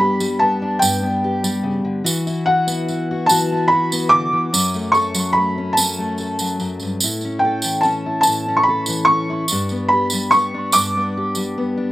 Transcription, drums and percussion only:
0.20 tambourine medium
0.82 tambourine loud
1.44 tambourine medium
2.06 tambourine loud
2.27 tambourine soft
2.68 tambourine medium
2.88 tambourine soft
3.29 tambourine loud
3.92 tambourine medium
4.54 tambourine loud
4.74 tambourine soft
4.94 tambourine soft
5.14 tambourine medium
5.77 tambourine loud
6.18 tambourine soft
6.39 tambourine medium
6.60 tambourine soft
6.80 tambourine soft
7.00 tambourine loud
7.21 tambourine soft
7.62 tambourine medium
7.83 tambourine soft
8.23 tambourine loud
8.86 tambourine medium
9.48 tambourine loud
9.69 tambourine soft
10.10 tambourine medium
10.31 tambourine soft
10.72 tambourine loud
11.35 tambourine medium

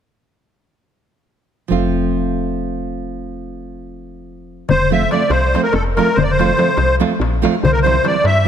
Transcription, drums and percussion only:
4.69 darbuka dum medium
5.02 darbuka tek soft
5.11 darbuka tek medium
5.31 darbuka tek medium
5.44 darbuka tek soft
5.55 darbuka tek medium
5.73 darbuka tek medium
5.86 darbuka tek soft
5.97 darbuka tek medium
6.08 darbuka tek soft
6.18 darbuka dum medium
6.39 darbuka tek medium
6.50 darbuka tek soft
6.59 darbuka tek medium
6.77 darbuka tek medium
6.90 darbuka tek soft
7.02 darbuka tek medium
7.21 darbuka tek medium
7.33 darbuka tek soft
7.45 darbuka tek medium
7.55 darbuka tek soft
7.65 darbuka dum medium
7.86 darbuka tek medium
7.97 darbuka tek soft
8.05 darbuka tek medium
8.25 darbuka tek medium
8.36 darbuka tek soft

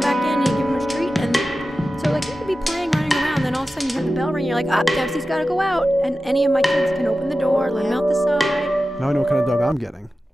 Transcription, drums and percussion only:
0.02 closed hi-hat medium
0.46 kick loud
0.46 closed hi-hat medium
0.90 closed hi-hat medium
1.16 kick medium
1.34 cross-stick loud
1.34 closed hi-hat medium
2.05 kick medium
2.22 closed hi-hat medium
2.66 closed hi-hat medium
2.93 kick loud
3.11 cross-stick loud
3.11 closed hi-hat medium
3.37 kick medium
3.55 closed hi-hat soft
3.67 closed hi-hat soft
3.80 closed hi-hat medium
3.90 closed hi-hat medium
4.88 cross-stick loud
6.64 cross-stick loud
8.41 cross-stick medium

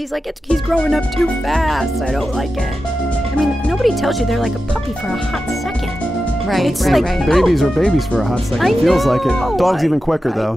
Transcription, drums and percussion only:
0.50 kick loud
0.50 closed hi-hat medium
0.50 shaker medium
0.64 cross-stick medium
0.77 closed hi-hat medium
0.77 shaker medium
0.90 closed hi-hat medium
0.90 shaker soft
1.03 kick medium
1.03 closed hi-hat medium
1.03 shaker medium
1.16 cross-stick medium
1.28 closed hi-hat medium
1.28 shaker medium
1.42 closed hi-hat soft
1.53 kick loud
1.53 closed hi-hat medium
1.53 shaker medium
1.68 cross-stick medium
1.80 closed hi-hat medium
1.80 shaker medium
1.94 closed hi-hat medium
2.06 kick medium
2.06 closed hi-hat medium
2.06 shaker medium
2.20 cross-stick medium
2.20 shaker soft
2.33 closed hi-hat medium
2.33 shaker medium
2.46 closed hi-hat medium
2.59 kick medium
2.59 closed hi-hat medium
2.59 shaker medium
2.72 cross-stick medium
2.85 closed hi-hat medium
2.85 shaker medium
2.99 closed hi-hat medium
2.99 shaker soft
3.12 kick medium
3.12 closed hi-hat medium
3.12 shaker loud
3.25 cross-stick medium
3.37 closed hi-hat medium
3.37 shaker medium
3.51 closed hi-hat soft
3.64 kick loud
3.64 closed hi-hat medium
3.64 shaker medium
3.77 cross-stick medium
3.90 closed hi-hat medium
3.90 shaker medium
4.04 closed hi-hat medium
4.17 kick medium
4.17 closed hi-hat medium
4.17 shaker medium
4.31 cross-stick medium
4.43 closed hi-hat medium
4.43 shaker medium
4.57 closed hi-hat medium
4.69 kick medium
4.69 closed hi-hat medium
4.69 shaker medium
4.83 cross-stick medium
4.96 closed hi-hat medium
4.96 shaker medium
5.08 closed hi-hat medium
5.08 shaker soft
5.21 kick medium
5.21 closed hi-hat medium
5.21 shaker loud
5.35 cross-stick medium
5.48 closed hi-hat medium
5.48 shaker medium
5.61 closed hi-hat soft
5.74 kick loud
5.74 closed hi-hat medium
5.74 shaker medium
5.88 cross-stick medium
6.01 closed hi-hat medium
6.01 shaker medium
6.14 closed hi-hat medium
6.27 kick medium
6.27 closed hi-hat medium
6.27 shaker medium
6.40 cross-stick medium
6.53 closed hi-hat medium
6.53 shaker medium
6.67 closed hi-hat medium
6.80 kick loud
6.80 closed hi-hat medium
6.80 shaker medium
6.93 cross-stick medium
6.93 shaker soft
7.06 closed hi-hat medium
7.06 shaker medium
7.19 closed hi-hat medium
7.19 shaker soft
7.32 kick medium
7.32 closed hi-hat medium
7.32 shaker loud
7.45 cross-stick medium
7.45 shaker soft
7.58 closed hi-hat medium
7.58 shaker medium
7.72 closed hi-hat soft
7.72 shaker soft
7.84 kick loud
7.84 closed hi-hat medium
7.84 shaker medium
7.99 cross-stick medium
8.10 closed hi-hat medium
8.10 shaker medium
8.23 closed hi-hat soft
8.23 shaker soft
8.37 kick medium
8.37 snare medium
8.37 shaker medium
8.50 snare medium
8.50 shaker soft
8.64 snare medium
8.64 shaker medium
8.77 snare medium
8.77 shaker soft
8.89 kick loud
8.89 snare medium
8.89 shaker medium
9.29 kick medium
9.29 crash medium
9.29 shaker medium

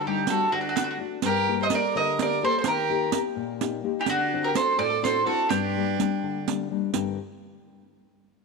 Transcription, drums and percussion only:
0.27 riq medium
0.77 riq medium
1.22 riq medium
1.70 riq medium
2.19 riq medium
2.64 riq medium
3.12 riq medium
3.61 riq medium
4.06 riq medium
4.55 riq medium
5.05 riq medium
5.50 riq medium
6.00 riq medium
6.48 riq medium
6.94 riq medium

